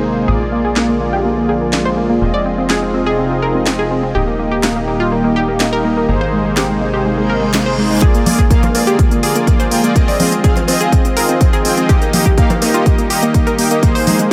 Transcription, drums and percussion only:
0.76 snare
1.73 snare
2.70 snare
3.66 snare
4.63 snare
5.60 snare
6.57 snare
7.54 snare
8.02 kick, closed hi-hat
8.14 closed hi-hat
8.26 open hi-hat, high conga
8.39 kick, closed hi-hat
8.51 kick, closed hi-hat
8.63 closed hi-hat, cowbell, high conga
8.75 open hi-hat, cowbell
8.87 closed hi-hat
8.99 kick, closed hi-hat
9.11 closed hi-hat
9.23 open hi-hat
9.35 closed hi-hat
9.47 kick, closed hi-hat
9.60 closed hi-hat
9.71 open hi-hat
9.84 closed hi-hat
9.96 kick, closed hi-hat
10.08 open hi-hat
10.20 open hi-hat, high conga
10.32 closed hi-hat
10.44 kick, closed hi-hat
10.56 closed hi-hat, cowbell, high conga
10.68 open hi-hat, cowbell
10.81 closed hi-hat
10.92 kick, closed hi-hat
11.05 closed hi-hat
11.17 open hi-hat
11.29 closed hi-hat
11.41 kick, closed hi-hat
11.53 closed hi-hat
11.65 open hi-hat
11.77 closed hi-hat
11.89 kick, closed hi-hat
12.02 closed hi-hat
12.13 open hi-hat, high conga
12.26 kick, closed hi-hat
12.38 kick, closed hi-hat
12.50 closed hi-hat, cowbell, high conga
12.62 open hi-hat, cowbell
12.74 closed hi-hat
12.86 kick, closed hi-hat
12.98 closed hi-hat
13.10 open hi-hat
13.23 closed hi-hat
13.34 kick, closed hi-hat
13.47 closed hi-hat
13.59 open hi-hat
13.71 closed hi-hat
13.83 kick, closed hi-hat
13.95 open hi-hat
14.07 open hi-hat, high conga
14.19 closed hi-hat

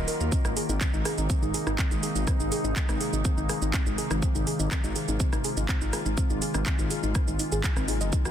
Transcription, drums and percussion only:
0.08 open hi-hat, shaker
0.20 shaker
0.32 kick, shaker
0.45 cross-stick, shaker
0.57 open hi-hat, shaker
0.69 shaker
0.81 kick, clap, shaker
0.94 shaker
1.05 cross-stick, open hi-hat, shaker
1.18 shaker
1.30 kick, shaker
1.42 shaker
1.54 open hi-hat, shaker
1.67 cross-stick, shaker
1.79 kick, clap, shaker
1.91 shaker
2.03 open hi-hat, shaker
2.16 shaker
2.27 kick, cross-stick, shaker
2.40 shaker
2.52 open hi-hat, shaker
2.64 shaker
2.76 kick, clap, shaker
2.89 cross-stick, shaker
3.01 open hi-hat, shaker
3.13 shaker
3.25 kick, shaker
3.38 shaker
3.49 cross-stick, open hi-hat, shaker
3.62 shaker
3.74 kick, clap, shaker
3.86 shaker
3.98 open hi-hat, shaker
4.11 cross-stick, shaker
4.22 kick, shaker
4.35 shaker
4.47 open hi-hat, shaker
4.60 shaker
4.71 kick, cross-stick, clap, shaker
4.84 shaker
4.96 open hi-hat, shaker
5.08 shaker
5.20 kick, shaker
5.33 cross-stick, shaker
5.44 open hi-hat, shaker
5.57 shaker
5.69 kick, clap, shaker
5.81 shaker
5.93 cross-stick, open hi-hat, shaker
6.06 shaker
6.17 kick, shaker
6.30 shaker
6.42 open hi-hat, shaker
6.54 cross-stick, shaker
6.66 kick, clap, shaker
6.79 shaker
6.91 open hi-hat, shaker
7.03 shaker
7.15 kick, cross-stick, shaker
7.28 shaker
7.39 open hi-hat, shaker
7.52 shaker
7.64 kick, clap, shaker
7.77 cross-stick, shaker
7.88 open hi-hat, shaker
8.01 shaker
8.13 kick, shaker
8.25 cross-stick, shaker

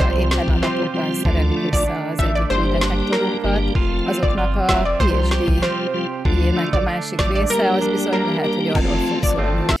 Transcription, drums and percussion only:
0.00 kick
0.31 snare
0.48 kick
0.63 snare
1.25 kick
1.73 kick
2.19 kick
2.81 snare
3.13 snare
3.75 kick
4.23 kick
4.69 kick, snare
5.00 kick
5.31 snare
5.48 kick
5.63 snare
6.25 kick
6.73 kick
7.19 kick, snare
8.75 kick, crash, high woodblock
9.07 cabasa
9.23 kick
9.69 kick, snare, cabasa, high woodblock

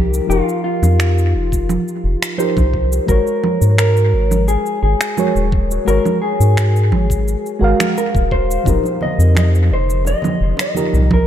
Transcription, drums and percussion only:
0.14 cabasa
0.31 cabasa
0.49 cabasa
0.83 low conga, cabasa
1.00 finger snap, cabasa
1.18 cabasa
1.52 kick, cabasa
1.69 low conga, cabasa
1.88 cabasa
2.23 finger snap, cabasa
2.40 cabasa
2.57 kick, low conga, cabasa
2.73 kick
2.92 cabasa
3.08 kick, cabasa
3.27 cabasa
3.44 low conga
3.62 cabasa
3.78 finger snap, cabasa
3.97 cabasa
4.31 low conga, cabasa
4.48 cabasa
4.66 cabasa
5.01 finger snap, cabasa
5.17 low conga, cabasa
5.36 cabasa
5.52 kick
5.71 cabasa
5.88 cabasa
6.05 low conga, cabasa
6.41 cabasa
6.57 finger snap, cabasa
6.76 cabasa
6.92 low conga
7.10 kick, cabasa
7.28 cabasa
7.46 cabasa
7.80 finger snap, low conga, cabasa
7.98 cabasa
8.15 kick, cabasa
8.31 kick
8.51 cabasa
8.65 kick, low conga, cabasa
8.83 high bongo, cabasa
9.01 high conga
9.20 cabasa
9.35 finger snap, high bongo, low conga, cabasa
9.55 cabasa
9.70 high conga
9.90 cabasa
10.05 high bongo, cabasa
10.22 high conga, low conga, cabasa
10.57 finger snap, high bongo, cabasa
10.74 high conga, cabasa
10.93 low conga, cabasa
11.11 kick, low conga

